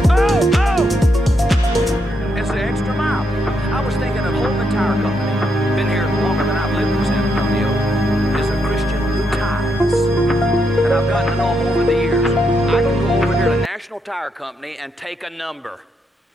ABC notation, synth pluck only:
X:1
M:4/4
L:1/16
Q:1/4=123
K:Ab
V:1 name="Synth pluck"
F B z F z f F z B d z f z f B z | z16 | z16 | z16 |
z16 | F B z F z f F z B d z f z f B z | F B z F z f F z B d z f z f B z |]